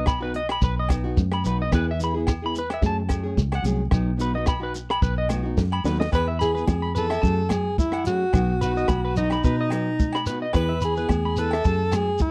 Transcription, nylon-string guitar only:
Already playing: B3
0.21 B3 D#4 F#4
0.88 B3 D#4, muted nylon-string guitar stroke
1.04 B3 D#4 F#4
1.43 F#3 B3 D#4 F#4
1.72 E3 B3 E4 G#4
2.00 E3 B3 E4 G#4
2.14 E4 G#4
2.18 B3
2.42 B3 E4 G#4
2.82 F#3 A3 C#4 G#4
3.08 F#3 A3 C#4 G#4
3.23 A3 C#4 G#4
3.62 F#3 A3 C#4 G#4
3.92 F#3 B3 D#4, muted nylon-string guitar stroke
4.16 F#3 B3 D#4 F#4
4.34 B3 D#4 F#4
4.60 D#4 F#4
5.29 F#3 B3 D#4 F#4
5.43 B3 D#4 F#4
5.85 F#3 B3 D#4 F#4
6.11 E3 E4 G#4, muted nylon-string guitar stroke
6.39 E3 B3 E4 G#4
6.55 B3 E4 G#4
6.95 E3 B3 E4 G#4
7.23 F#3 A3 G#4, muted nylon-string guitar stroke
7.49 F#3 A3 C#4 G#4
8.04 F#3 A3 C#4 G#4
8.34 F#3 B3 D#4 F#4
8.61 F#3 B3 D#4 F#4
8.76 B3 D#4 F#4
9.15 F#3 B3 D#4 F#4
9.69 F#3 B3 D#4
10.26 B3 D#4 F#4, muted nylon-string guitar stroke
10.54 E3 B3 E4 G#4
10.81 E3 E4 G#4
10.96 B3 E4 G#4
11.36 E3 B3 E4 G#4
11.64 F#3 A3 C#4 G#4
11.91 F#3 A3 C#4 G#4

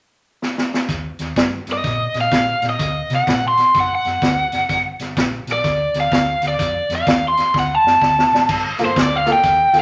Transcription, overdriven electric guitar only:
1.73 D#5
2.21 F5
2.69 D#5
3.15 F#5
3.48 C6
3.80 F#5
3.95 F#5
5.53 D5
6.00 F5
6.48 D5
6.95 F5
7.28 C6
7.59 F#5
7.75 A5
8.85 C5
9.01 D5
9.16 F5
9.32 G5

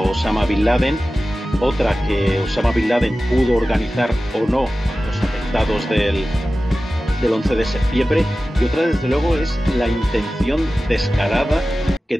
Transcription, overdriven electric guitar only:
Already playing: D#2 F#3
0.05 D#3
0.23 A#3
0.42 F#3
0.61 A#3
0.79 D#3
0.98 F#3
1.16 G#2
1.35 G#3
1.53 D#3
1.73 B3
1.92 G#3
2.11 B3
2.29 D#3
2.48 G#3
2.66 B2
2.82 B3
3.01 F#3
3.19 D#4
3.40 B3
3.57 D#4
3.76 F#3
3.94 B3
4.13 G#2
4.31 G#3
4.50 D#3
4.69 B3
4.86 G#3
5.05 B3
5.23 D#3
5.42 G#3
5.60 D#2
5.78 F#3
5.97 D#3
6.16 A#3
6.34 F#3
6.54 A#3
6.71 D#3
6.90 F#3
7.09 G#2
7.27 G#3
7.44 D#3
7.64 B3
7.82 G#3
8.01 B3
8.20 D#3
8.39 G#3
8.57 B2
8.76 B3
8.95 F#3
9.12 D#4
9.31 B3
9.48 D#4
9.67 F#3
9.86 B3
10.04 G#2
10.23 G#3
10.40 D#3
10.59 B3
10.78 G#3
10.94 B3
11.14 D#3
11.31 G#3
11.49 D#3 F#3 A#3 D#4
11.69 muted overdriven electric guitar stroke
11.87 muted overdriven electric guitar stroke

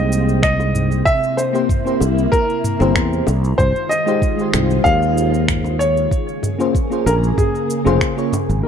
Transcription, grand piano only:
Already playing: D#5
0.43 D#5
1.05 E5
1.37 C5
2.32 A#4
3.58 C5
3.89 D#5
4.84 F5
5.79 C#5
7.06 A#4
7.38 G#4
8.63 A#4

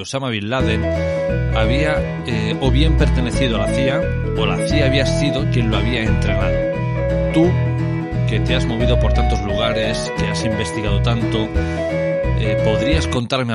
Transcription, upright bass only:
0.60 E2
1.29 B1
1.96 E2
2.65 B1
3.33 A1
4.02 E1
4.70 E1
5.38 B1
6.06 E1
6.74 B1
7.43 E1
8.11 B1
8.80 B1
9.49 F#1
10.18 E2
10.87 B1
11.54 E2
12.23 B1
12.92 E2

